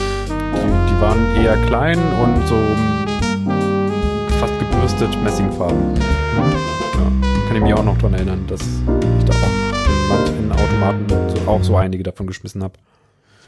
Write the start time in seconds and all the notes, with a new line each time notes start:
Already playing: G1 G3 G4
0.26 D#3 D#4, closed hi-hat
0.52 F3 C4 D#4 G#4, open hi-hat
0.68 F1 F3 F4, kick, open hi-hat
1.10 A#3 A#4, snare, closed hi-hat
1.36 F#3 A#3 D4 G#4, kick
1.52 A#1, kick, open hi-hat
1.94 F#3 F#4, closed hi-hat
2.20 D#3 A#3 C4 F4
2.35 D#2 G3 G4, kick, open hi-hat
2.77 closed hi-hat
3.04 D2 G#3 G#4
3.19 G2 A#3 A#4, kick, open hi-hat
3.46 D#3 G3 A#3 C4 G4
3.61 closed hi-hat
3.87 G#3 G#4, open hi-hat
4.02 D2, kick, open hi-hat
4.29 G#3 G#4, kick, ride
4.70 F#1 F3 G3 G#3 B3 G4 G5, snare, open hi-hat
4.86 G1 G#3 G#4, kick, open hi-hat
5.27 F3 G#3 B3 G4, closed hi-hat
5.54 muted upright bass stroke, open hi-hat
5.68 C2 D#3 A#3 C4 D4 F4, kick, ride
5.96 kick, crash
6.00 A#4
6.09 D2, hi-hat pedal
6.36 D#3 A#3 C4 D4 G4
6.40 D5
6.51 D#2 C5, kick, ride
6.66 snare
6.78 muted upright bass stroke, snare
6.93 C2, kick, hi-hat pedal, ride
7.22 B4
7.35 G#1, kick, ride
7.61 F#3 G#3 B3 D#4 G#4, kick
7.76 A#1, kick, hi-hat pedal, ride
8.18 C#2, kick, ride
8.60 B1, kick, hi-hat pedal, ride
8.87 G3 A#3 D4 D#4 F4
9.02 A#1, kick, ride
9.31 A#4
9.43 G1, kick, hi-hat pedal, ride
9.70 D5, ride
9.85 D2 C5, kick, ride
10.11 G3 A#3 D4 D#4 A#4
10.26 D#2, kick, hi-hat pedal, ride
10.53 A#4, kick, crash
10.68 G#2
11.09 F2 G#3 C4 D#4 F#4 A#4, kick, hi-hat pedal, ride
11.36 snare, ride
11.51 F#2, kick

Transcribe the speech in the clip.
Ja. Die, die waren eher klein und so mm, fast gebürstet Messingfarben. Mhm. Mhm. Ja, kann ich mich auch noch dran erinnern, dass ich da auch in manch einen Automaten so, auch so einige davon geschmissen habe.